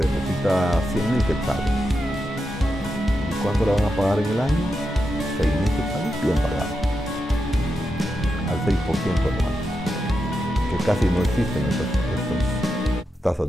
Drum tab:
HH |oooooooo|oooooooo|oooooooo|oooooooo|
SD |--------|--------|--------|--------|
BD |o--o-o-o|o--o-o-o|o--o-o-o|o--o-o-o|

HH |oooooooo|oooooooo|oooooooo|
SD |--o--oo-|--o---o-|--o---o-|
BD |o--o-o-o|o--o-o-o|o--o-o-o|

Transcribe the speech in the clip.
deposita 100 mil quetzales. ¿Y cuánto le van a pagar en el año? 6 mil quetzales bien pagados. Al 6% anual. Que casi no existen esas, esas tasas